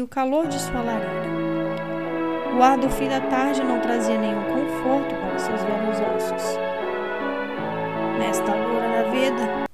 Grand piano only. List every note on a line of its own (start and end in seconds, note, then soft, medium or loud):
0.43 2.01 A1 soft
0.85 1.50 E2 soft
1.25 1.89 E4 soft
1.66 2.29 C#5 soft
2.06 2.69 E4 soft
2.45 2.84 C#4 soft
2.84 5.22 C#2 soft
3.23 3.85 C#3 soft
3.62 4.25 E4 soft
4.02 4.65 C#5 soft
4.42 5.10 E4 soft
4.83 5.26 C#4 soft
5.27 6.79 F#2 soft
5.67 6.28 C#3 soft
6.06 6.68 F#4 soft
6.45 7.05 C#5 soft
6.82 7.42 F#4 soft
7.20 7.57 C#4 soft
7.58 9.66 A1 medium
7.95 8.57 A2 soft
8.34 8.95 F#4 soft
8.73 9.37 C#5 soft
9.12 9.66 F#4 soft
9.55 9.66 C#4 soft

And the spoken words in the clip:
o calor de sua lareira. O ar do fim da tarde não trazia nenhum conforto para seus velhos ossos. Nesta altura da vida,